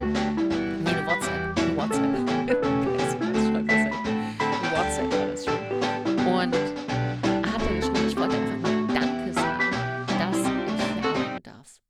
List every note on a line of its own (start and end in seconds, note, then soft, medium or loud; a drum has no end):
0.00 0.36 D2 medium
0.00 0.39 F#4 medium
0.05 0.37 A3 medium
0.15 0.27 D3 medium
0.15 0.27 F#3 medium
0.15 0.27 B3 medium
0.15 0.27 D4 medium
0.15 0.27 G4 medium
0.15 kick soft
0.15 snare medium
0.15 hi-hat pedal medium
0.37 1.53 G3 medium
0.37 1.52 E4 medium
0.37 snare soft
0.50 1.07 G1 medium
0.50 0.73 B2 medium
0.50 0.73 E3 medium
0.50 0.73 B3 medium
0.50 0.74 E4 medium
0.50 0.73 F#4 medium
0.50 brush sweep soft
0.50 kick soft
0.50 snare soft
0.86 0.98 B2 medium
0.86 0.98 E3 medium
0.86 0.98 B3 medium
0.86 0.98 E4 medium
0.86 0.98 F#4 medium
0.86 1.08 G4 medium
0.86 kick soft
0.86 snare medium
0.86 hi-hat pedal soft
1.09 1.21 B4 medium
1.09 snare soft
1.21 1.78 E2 medium
1.21 1.43 B2 soft
1.21 1.44 E3 medium
1.21 1.44 B3 medium
1.21 1.44 E4 medium
1.21 1.44 F#4 medium
1.21 1.50 G4 medium
1.21 brush sweep soft
1.21 kick soft
1.21 snare soft
1.56 1.68 B2 medium
1.56 1.68 E3 medium
1.56 1.80 G3 medium
1.56 1.68 B3 medium
1.56 1.79 E4 medium
1.56 1.69 E4 medium
1.56 1.68 F#4 medium
1.56 kick soft
1.56 snare medium
1.56 hi-hat pedal medium
1.79 1.92 A3 medium
1.79 1.92 F#4 medium
1.79 snare soft
1.91 2.49 A1 medium
1.91 2.14 C#3 medium
1.91 2.14 E3 medium
1.91 2.14 A3 medium
1.91 2.14 C#4 medium
1.91 2.15 G4 medium
1.91 2.13 A4 loud
1.91 brush sweep soft
1.91 kick soft
1.91 snare soft
2.14 2.49 B3 medium
2.14 2.51 G4 loud
2.26 2.38 C#3 medium
2.26 2.39 E3 medium
2.26 2.39 A3 medium
2.26 2.39 C#4 medium
2.26 2.39 G4 medium
2.26 kick soft
2.26 snare medium
2.26 hi-hat pedal medium
2.50 2.63 D4 medium
2.50 2.63 B4 loud
2.62 3.19 E1 medium
2.62 2.85 C#3 medium
2.62 2.85 E3 medium
2.62 2.85 A3 medium
2.62 2.85 C#4 medium
2.62 2.86 G4 medium
2.62 2.86 A4 loud
2.62 brush sweep medium
2.62 kick soft
2.62 snare soft
2.86 3.20 B3 medium
2.86 3.20 G4 loud
2.98 3.10 C#3 medium
2.98 3.10 E3 medium
2.98 3.10 A3 medium
2.98 3.10 C#4 medium
2.98 3.10 G4 medium
2.98 kick soft
2.98 snare medium
2.98 hi-hat pedal medium
3.21 4.60 A3 medium
3.21 4.14 F#4 medium
3.21 snare soft
3.33 3.90 D2 medium
3.33 3.56 D3 medium
3.33 3.56 A3 medium
3.33 3.56 C4 medium
3.33 3.56 F#4 medium
3.33 3.56 A4 medium
3.33 brush sweep soft
3.33 kick soft
3.33 snare soft
3.69 3.81 D3 medium
3.69 3.81 A3 medium
3.69 3.81 C4 medium
3.69 3.81 F#4 medium
3.69 3.81 A4 medium
3.69 3.91 E5 medium
3.69 kick soft
3.69 snare medium
3.69 hi-hat pedal medium
3.91 4.04 B5 medium
3.91 snare soft
4.04 4.61 A1 medium
4.04 4.27 D3 medium
4.04 4.27 A3 medium
4.04 4.27 C4 medium
4.04 4.27 F#4 medium
4.04 4.27 A4 medium
4.04 brush sweep medium
4.04 kick soft
4.04 snare soft
4.14 4.59 E4 medium
4.39 4.51 D3 medium
4.39 4.52 A3 medium
4.39 4.52 C4 medium
4.39 4.52 F#4 medium
4.39 4.52 A4 medium
4.39 4.62 B5 medium
4.39 hi-hat pedal medium
4.52 snare medium
4.63 4.86 G5 loud
4.63 snare medium
4.75 5.32 D2 medium
4.75 4.98 D3 medium
4.75 4.98 G3 medium
4.75 4.98 D4 medium
4.75 4.98 G4 medium
4.75 4.98 A4 medium
4.75 brush sweep soft
4.75 kick medium
4.75 snare soft
4.75 crash medium
5.00 5.11 C4 medium
5.00 5.11 A4 medium
5.10 5.22 D3 medium
5.10 5.23 G3 medium
5.10 5.23 D4 medium
5.10 5.45 D4 medium
5.10 5.23 G4 medium
5.10 5.23 A4 medium
5.10 5.48 B4 loud
5.10 kick soft
5.10 snare medium
5.10 hi-hat pedal soft
5.46 6.03 A1 medium
5.46 5.69 D3 medium
5.46 5.69 G3 medium
5.46 5.69 D4 medium
5.46 5.54 D4 medium
5.46 5.69 G4 medium
5.46 5.69 A4 medium
5.46 5.54 A4 loud
5.46 brush sweep medium
5.46 kick soft
5.46 snare soft
5.71 6.04 B3 medium
5.71 6.03 G4 loud
5.81 5.94 D3 medium
5.81 5.94 G3 medium
5.81 5.94 D4 medium
5.81 5.94 G4 medium
5.81 5.94 A4 medium
5.81 kick soft
5.81 snare medium
5.81 hi-hat pedal medium
6.05 6.17 G3 medium
6.05 6.17 E4 medium
6.05 snare soft
6.17 6.74 G1 medium
6.17 6.40 D3 medium
6.17 6.40 G3 medium
6.17 6.39 B3 medium
6.17 6.40 B3 medium
6.17 6.40 D4 medium
6.17 6.41 F#4 loud
6.17 6.40 G4 medium
6.17 brush sweep soft
6.17 kick soft
6.17 snare soft
6.41 6.53 B3 medium
6.41 6.53 G4 medium
6.52 6.65 D3 medium
6.52 6.65 G3 medium
6.52 6.65 B3 medium
6.52 7.20 D4 medium
6.52 6.65 D4 medium
6.52 6.65 G4 medium
6.52 7.24 B4 medium
6.52 kick soft
6.52 snare medium
6.52 hi-hat pedal medium
6.76 snare soft
6.88 7.18 B1 medium
6.88 7.11 D3 medium
6.88 7.11 G3 medium
6.88 7.11 B3 medium
6.88 7.11 D4 medium
6.88 7.11 G4 medium
6.88 brush sweep medium
6.88 kick soft
6.88 snare soft
7.23 7.54 C2 medium
7.23 7.36 D3 medium
7.23 7.46 G3 medium
7.23 7.36 G3 medium
7.23 7.36 B3 medium
7.23 7.36 D4 medium
7.23 7.46 E4 medium
7.23 7.36 G4 medium
7.23 kick soft
7.23 snare medium
7.23 hi-hat pedal medium
7.46 7.80 A3 medium
7.46 7.82 F#4 loud
7.46 snare soft
7.58 8.16 D2 medium
7.58 7.82 D3 medium
7.58 7.82 F#3 medium
7.58 7.82 A3 medium
7.58 7.82 E4 medium
7.58 7.82 F#4 medium
7.58 brush sweep soft
7.58 kick soft
7.58 snare soft
7.82 8.16 C4 medium
7.82 8.16 A4 loud
7.94 8.07 D3 medium
7.94 8.07 F#3 medium
7.94 8.07 A3 medium
7.94 8.07 E4 medium
7.94 8.07 F#4 medium
7.94 kick soft
7.94 snare medium
7.94 hi-hat pedal medium
8.17 8.62 C4 medium
8.17 8.67 A4 loud
8.17 snare soft
8.29 8.87 A1 medium
8.29 8.53 D3 medium
8.29 8.53 F#3 medium
8.29 8.53 A3 medium
8.29 8.53 E4 medium
8.29 8.53 F#4 medium
8.29 brush sweep medium
8.29 kick soft
8.29 snare soft
8.64 8.77 D3 medium
8.64 8.78 F#3 medium
8.64 8.87 A3 medium
8.64 8.78 A3 medium
8.64 8.78 E4 medium
8.64 8.86 F#4 loud
8.64 8.78 F#4 medium
8.64 kick soft
8.64 snare medium
8.64 hi-hat pedal medium
8.88 10.04 B3 medium
8.88 10.04 G4 medium
8.88 snare soft
9.01 9.58 E2 medium
9.01 9.23 E3 medium
9.01 9.23 B3 medium
9.01 9.23 E4 medium
9.01 9.24 G4 medium
9.01 brush sweep soft
9.01 kick soft
9.01 snare soft
9.36 9.49 E3 medium
9.36 9.49 B3 medium
9.36 9.49 E4 medium
9.36 9.58 G4 medium
9.36 9.49 G4 medium
9.36 9.59 B4 medium
9.36 kick soft
9.36 snare medium
9.36 hi-hat pedal soft
9.59 9.71 G4 medium
9.59 9.72 B4 medium
9.59 snare soft
9.71 10.29 B1 medium
9.71 9.95 E3 medium
9.71 9.95 B3 medium
9.71 9.95 E4 medium
9.71 10.01 G4 medium
9.71 9.95 G4 medium
9.71 brush sweep medium
9.71 kick soft
9.71 snare medium
10.08 10.20 E3 medium
10.08 10.30 G3 medium
10.08 10.29 B3 medium
10.08 10.20 B3 medium
10.08 10.30 D4 medium
10.08 10.20 E4 medium
10.08 10.21 G4 medium
10.08 kick soft
10.08 snare medium
10.08 hi-hat pedal medium
10.32 10.43 G3 medium
10.32 10.43 C4 medium
10.32 10.44 E4 medium
10.32 snare soft
10.43 11.00 C2 medium
10.43 10.65 C3 medium
10.43 10.66 G3 medium
10.43 10.66 C4 medium
10.43 10.57 C4 medium
10.43 10.56 D#4 medium
10.43 10.66 D#4 medium
10.43 10.66 G4 medium
10.43 10.57 G4 loud
10.43 10.66 D5 medium
10.43 brush sweep soft
10.43 kick soft
10.43 snare soft
10.57 10.66 D4 medium
10.57 10.68 F4 medium
10.66 11.00 A3 medium
10.66 11.01 D4 medium
10.66 11.04 F#4 medium
10.66 snare soft
10.79 10.90 C3 medium
10.79 10.90 G3 medium
10.79 10.90 C4 medium
10.79 10.91 D#4 medium
10.79 10.91 G4 medium
10.79 10.91 D5 medium
10.79 kick soft
10.79 snare medium
10.79 hi-hat pedal soft
11.01 11.14 C4 medium
11.01 11.13 F#4 medium
11.01 11.15 A4 loud
11.01 snare soft
11.14 11.38 G1 medium
11.14 11.37 C3 medium
11.14 11.36 G3 medium
11.14 11.21 C4 medium
11.14 11.37 C4 medium
11.14 11.24 D#4 medium
11.14 11.37 D#4 medium
11.14 11.36 G4 soft
11.14 11.21 G4 medium
11.14 11.37 D5 medium
11.14 brush sweep medium
11.14 kick soft
11.14 snare soft